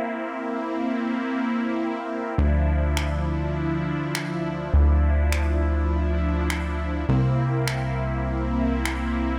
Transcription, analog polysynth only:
X:1
M:4/4
L:1/8
Q:1/4=102
K:Dm
V:1 name="Analog polysynth"
[B,CE]8 | [F,DE]8- | [F,DE]8 | [B,CE]8 |]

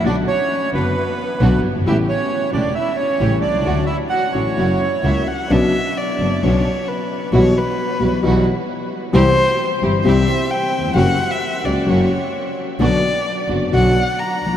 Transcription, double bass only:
X:1
M:4/4
L:1/8
Q:1/4=132
K:F#phr
V:1 name="Double bass" clef=bass
B,,, z2 F,,, z2 B,,, G,,, | A,,, z2 E,,, z2 A,,, =C,, | D,, z2 A,,, F,,, z C,, z | [K:Bm] B,,, z2 F,,, B,,, z3 |
B,,, z2 B,,, B,,, z3 | =C,, z2 G,,, C,, z3 | F,,, z2 C,, F,,, z3 | B,,, z2 F,,, B,,, z2 B,,, |]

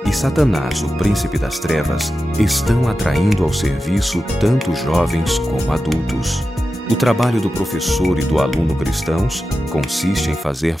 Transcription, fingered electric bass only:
X:1
M:4/4
L:1/16
Q:1/4=92
K:C#mix
V:1 name="Fingered electric bass" clef=bass
D,,2 D,, z D,,2 A,,, z4 D,,4 C,, | F,,,2 F,,, z F,,,2 C,, z3 F,,, z3 A,,, z | B,,,2 B,,, z B,,,2 F,,, z8 z | C,,2 C,, z C,,2 G,,, z3 C,, z3 D,, z |]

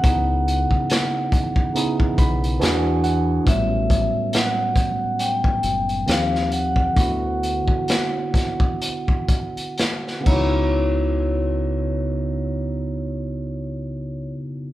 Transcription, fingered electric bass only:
X:1
M:4/4
L:1/16
Q:"Swing 16ths" 1/4=67
K:Dlyd
V:1 name="Fingered electric bass" clef=bass
C,,3 z6 z B,,,2 E,,4 | A,,,3 z6 z F,,,2 ^D,,4 | D,,3 z8 z3 C,,2- | C,,16 |]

